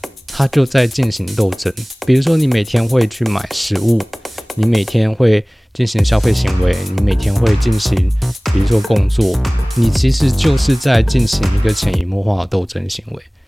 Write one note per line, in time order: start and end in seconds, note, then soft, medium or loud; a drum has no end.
0.04 kick loud
0.04 closed hi-hat medium
0.04 shaker medium
0.17 shaker soft
0.28 open hi-hat loud
0.41 closed hi-hat medium
0.41 shaker medium
0.53 kick loud
0.53 closed hi-hat medium
0.53 shaker medium
0.67 shaker soft
0.78 open hi-hat loud
0.91 closed hi-hat medium
0.91 shaker medium
1.03 kick loud
1.03 closed hi-hat medium
1.03 shaker medium
1.16 closed hi-hat soft
1.16 shaker soft
1.28 open hi-hat loud
1.41 closed hi-hat medium
1.41 shaker medium
1.52 kick loud
1.52 closed hi-hat medium
1.52 shaker medium
1.65 closed hi-hat soft
1.65 shaker soft
1.77 open hi-hat loud
1.90 closed hi-hat medium
1.90 shaker medium
2.02 kick loud
2.02 closed hi-hat medium
2.02 shaker medium
2.15 shaker soft
2.27 kick loud
2.27 open hi-hat loud
2.40 closed hi-hat medium
2.40 shaker medium
2.52 kick loud
2.52 closed hi-hat medium
2.52 shaker medium
2.65 shaker soft
2.76 kick loud
2.76 open hi-hat loud
2.89 closed hi-hat medium
2.89 shaker medium
3.01 kick loud
3.01 closed hi-hat medium
3.01 shaker medium
3.14 closed hi-hat soft
3.14 shaker soft
3.26 kick loud
3.26 open hi-hat loud
3.39 closed hi-hat medium
3.39 shaker medium
3.51 kick loud
3.51 closed hi-hat medium
3.51 shaker medium
3.64 closed hi-hat soft
3.64 shaker soft
3.76 kick loud
3.76 open hi-hat loud
3.89 closed hi-hat medium
3.89 shaker medium
4.00 kick loud
4.00 closed hi-hat medium
4.00 shaker medium
4.13 kick medium
4.13 closed hi-hat soft
4.13 shaker soft
4.25 kick loud
4.25 open hi-hat loud
4.38 kick medium
4.38 closed hi-hat medium
4.38 shaker medium
4.50 kick loud
4.50 closed hi-hat medium
4.50 shaker medium
4.63 kick medium
4.63 shaker soft
4.75 kick loud
4.75 open hi-hat loud
4.88 kick loud
4.88 closed hi-hat medium
4.88 shaker medium
5.99 kick loud
5.99 closed hi-hat medium
5.99 crash loud
5.99 shaker medium
6.12 shaker soft
6.24 6.54 B1 loud
6.24 open hi-hat loud
6.37 closed hi-hat medium
6.37 shaker medium
6.48 kick loud
6.48 clap loud
6.48 closed hi-hat medium
6.48 shaker medium
6.61 6.69 F#1 loud
6.61 shaker soft
6.73 open hi-hat loud
6.86 closed hi-hat medium
6.86 shaker medium
6.98 7.28 B1 medium
6.98 kick loud
6.98 closed hi-hat medium
6.98 shaker medium
7.11 cross-stick medium
7.11 shaker soft
7.23 open hi-hat loud
7.36 7.66 B1 loud
7.36 closed hi-hat medium
7.36 shaker medium
7.47 kick loud
7.47 clap loud
7.47 closed hi-hat medium
7.47 shaker medium
7.60 closed hi-hat soft
7.60 shaker soft
7.72 open hi-hat loud
7.85 7.93 B1 loud
7.85 closed hi-hat medium
7.85 shaker medium
7.97 kick loud
7.97 closed hi-hat medium
7.97 shaker medium
8.10 shaker soft
8.22 8.30 B1 loud
8.22 open hi-hat loud
8.35 closed hi-hat medium
8.35 shaker medium
8.47 kick loud
8.47 clap loud
8.47 closed hi-hat medium
8.47 shaker medium
8.60 8.67 F#1 loud
8.60 shaker soft
8.71 open hi-hat loud
8.84 cross-stick medium
8.84 closed hi-hat medium
8.84 shaker medium
8.96 9.05 B1 medium
8.96 kick loud
8.96 closed hi-hat medium
8.96 shaker medium
9.09 shaker soft
9.21 open hi-hat loud
9.34 9.64 B1 loud
9.34 closed hi-hat medium
9.34 shaker medium
9.46 kick loud
9.46 clap loud
9.46 closed hi-hat medium
9.46 shaker medium
9.59 cross-stick medium
9.59 closed hi-hat soft
9.59 shaker soft
9.71 open hi-hat loud
9.84 10.14 F#1 medium
9.84 closed hi-hat medium
9.84 shaker medium
9.95 kick loud
9.95 closed hi-hat medium
9.95 shaker medium
10.09 shaker soft
10.20 10.51 F#1 loud
10.20 open hi-hat loud
10.33 closed hi-hat medium
10.33 shaker medium
10.45 kick loud
10.45 clap loud
10.45 closed hi-hat medium
10.45 shaker medium
10.58 10.66 C#2 loud
10.58 shaker soft
10.70 open hi-hat loud
10.83 closed hi-hat medium
10.83 shaker medium
10.95 11.25 F#1 medium
10.95 kick loud
10.95 closed hi-hat medium
10.95 shaker medium
11.08 cross-stick medium
11.08 shaker soft
11.19 open hi-hat loud
11.32 11.62 F#1 loud
11.32 closed hi-hat medium
11.32 shaker medium
11.44 kick loud
11.44 clap loud
11.44 closed hi-hat medium
11.44 shaker medium
11.57 closed hi-hat soft
11.57 shaker soft
11.69 open hi-hat loud
11.82 11.90 F#1 loud
11.82 closed hi-hat medium
11.82 shaker medium
11.94 kick loud
11.94 closed hi-hat medium
11.94 shaker medium